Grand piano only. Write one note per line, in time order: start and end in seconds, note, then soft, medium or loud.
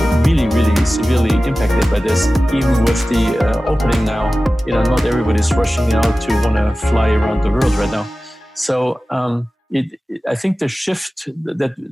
0.00 0.29 G3 medium
0.00 0.29 A#3 medium
0.00 0.29 D#4 medium
0.00 0.29 A#4 medium
0.37 0.69 G3 medium
0.37 0.69 A#3 medium
0.37 0.69 D#4 medium
0.37 0.69 C#5 medium
0.77 1.18 G3 medium
0.77 1.19 A#3 medium
0.77 1.19 D#4 medium
0.77 1.19 F4 medium
1.29 1.61 F3 medium
1.29 1.61 A#3 medium
1.29 1.61 C#4 medium
1.29 1.61 A#4 medium
1.69 2.00 F3 medium
1.69 2.00 A#3 medium
1.69 2.00 C#4 medium
1.69 2.00 A#4 medium
2.08 2.40 F3 medium
2.08 2.40 A#3 medium
2.08 2.40 C#4 medium
2.08 2.40 A#4 medium
2.48 2.79 F3 medium
2.48 2.79 A#3 medium
2.48 2.79 C#4 medium
2.48 2.79 A#4 medium
2.87 3.29 F3 medium
2.87 3.29 A#3 medium
2.87 3.29 C#4 medium
2.87 3.29 A#4 loud
3.40 3.71 D#3 medium
3.40 3.71 C4 medium
3.40 3.71 G#4 medium
3.80 4.00 D#3 medium
3.80 4.00 C4 medium
3.80 4.01 G#4 medium
4.06 4.58 D#3 medium
4.06 4.58 C4 medium
4.06 4.58 G#4 medium
4.71 5.03 D#3 medium
4.71 5.03 C4 medium
4.71 5.03 F4 medium
5.11 5.42 D#3 medium
5.11 5.42 C4 medium
5.11 5.43 G#4 medium
5.51 5.82 F3 medium
5.51 5.82 C#4 medium
5.51 5.82 G#4 medium
5.90 6.11 F3 medium
5.90 6.11 C#4 medium
5.90 6.11 G#4 medium
6.16 6.68 F3 medium
6.16 6.68 C#4 medium
6.16 6.68 G#4 medium
6.82 7.13 F3 medium
6.82 7.13 C#4 medium
6.82 7.14 G#4 medium
7.22 7.53 F3 medium
7.22 7.53 C#4 medium
7.22 7.53 G#4 medium
7.61 7.86 D#3 medium
7.61 7.86 C4 medium
7.61 7.86 G#4 medium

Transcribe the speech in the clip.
really, really severely impacted by this. Even with the uh, opening now, you know, not everybody's rushing out to want to fly around the world right now. So um, it, it, I think the shift that